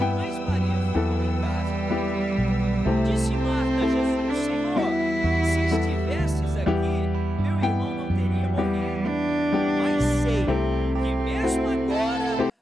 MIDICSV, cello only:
0, 0, Header, 1, 2, 480
1, 0, Start_track
1, 0, Key_signature, 1, "minor"
1, 0, Tempo, 952381
1, 1442, Time_signature, 4, 2, 24, 8
1, 6299, End_track
2, 0, Start_track
2, 0, Title_t, "Cello"
2, 0, Program_c, 0, 42
2, 255, Note_on_c, 0, 54, 88
2, 737, Note_on_c, 0, 55, 103
2, 744, Note_off_c, 0, 54, 0
2, 1448, Note_on_c, 0, 57, 92
2, 1455, Note_off_c, 0, 55, 0
2, 1685, Note_off_c, 0, 57, 0
2, 1688, Note_on_c, 0, 60, 110
2, 2167, Note_on_c, 0, 62, 97
2, 2174, Note_off_c, 0, 60, 0
2, 2409, Note_on_c, 0, 64, 108
2, 2416, Note_off_c, 0, 62, 0
2, 3125, Note_off_c, 0, 64, 0
2, 4095, Note_on_c, 0, 54, 90
2, 4312, Note_off_c, 0, 54, 0
2, 4333, Note_on_c, 0, 55, 101
2, 4572, Note_on_c, 0, 62, 125
2, 4579, Note_off_c, 0, 55, 0
2, 5285, Note_on_c, 0, 60, 105
2, 5293, Note_off_c, 0, 62, 0
2, 5521, Note_off_c, 0, 60, 0
2, 5524, Note_on_c, 0, 60, 100
2, 6223, Note_off_c, 0, 60, 0
2, 6299, End_track
0, 0, End_of_file